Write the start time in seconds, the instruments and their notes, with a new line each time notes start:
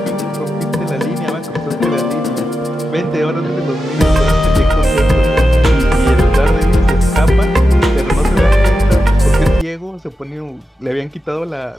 Already playing: analog synth pad D3 A#3 G5, synth keys G3 G4 A#4 D5
0.06 high bongo, low bongo, shaker
0.19 high bongo, low bongo, shaker
0.34 shaker
0.47 shaker
0.61 shaker
0.73 cross-stick, low conga, shaker
0.87 shaker
1.01 cross-stick, low bongo, shaker
1.16 shaker
1.28 cross-stick, high bongo, shaker
1.43 shaker
1.55 cross-stick, low conga
1.71 low bongo, shaker
1.80 synth keys A#3 F4 C5, analog synth pad C4 A#4, cross-stick, riser, low conga, shaker
1.85 synth keys C#5
1.92 synth keys D5
1.98 shaker
2.11 shaker
2.24 high bongo, low bongo, shaker
2.37 high bongo, low bongo, shaker
2.52 shaker
2.65 shaker
2.79 shaker
3.98 sub bass D#1, synth keys D#3 D#4 G4, analog synth pad D#3 A#3 G5, alto saxophone D#5, kick, cross-stick, crash, impact, low conga, shaker
4.03 synth keys A#4
4.16 clean electric guitar C5, shaker
4.28 clean electric guitar A#4, shaker
4.43 sub bass D#1, shaker
4.55 kick, high bongo, low bongo, shaker
4.70 clean electric guitar A#4, shaker
4.83 alto saxophone C5, open hi-hat, shaker
4.98 sub bass G1, clean electric guitar A#4, shaker
5.09 kick, cross-stick, low conga, shaker
5.24 shaker
5.37 sub bass A#1, clean electric guitar C5, cross-stick, low bongo, shaker
5.53 shaker
5.65 clean electric guitar A#4, alto saxophone A#4, kick, cross-stick, clap, high bongo, shaker
5.79 sub bass D#1, shaker
5.92 clean electric guitar G4, cross-stick, open hi-hat, high bongo, low conga
6.07 sub bass C2, clean electric guitar G4, low bongo, shaker
6.17 sub bass F1, synth keys F3 F4 G5, analog synth pad F3 G#3, alto saxophone G#4, kick, cross-stick, low conga, shaker
6.22 synth keys G#3
6.34 clean electric guitar C5, shaker
6.46 clean electric guitar A#4, shaker
6.61 sub bass F1, shaker
6.73 kick, high bongo, low bongo, shaker
6.89 clean electric guitar A#4, shaker
7.01 open hi-hat, shaker
7.16 sub bass G#1, clean electric guitar A#4, shaker
7.28 alto saxophone G4, kick, cross-stick, low conga, shaker
7.42 shaker
7.55 sub bass C2, clean electric guitar C5, cross-stick, low bongo, shaker
7.71 alto saxophone F4, shaker
7.83 clean electric guitar A#4, kick, cross-stick, clap, high bongo, shaker
7.98 shaker
8.10 sub bass D1, clean electric guitar G#4, cross-stick, open hi-hat, high bongo, low conga
8.25 clean electric guitar G#4, low bongo, shaker
8.35 sub bass G1, analog synth pad D3 A#3, synth keys G3 G4 A#4, alto saxophone D5, kick, cross-stick, low conga, shaker
8.40 synth keys D5
8.52 clean electric guitar C5, shaker
8.64 clean electric guitar A#4, shaker
8.80 sub bass G1, shaker
8.91 kick, high bongo, low bongo, shaker
9.07 clean electric guitar A#4, shaker
9.14 alto saxophone D5
9.19 alto saxophone C5, open hi-hat, shaker
9.34 sub bass D1, clean electric guitar A#4, shaker
9.46 kick, cross-stick, low conga, shaker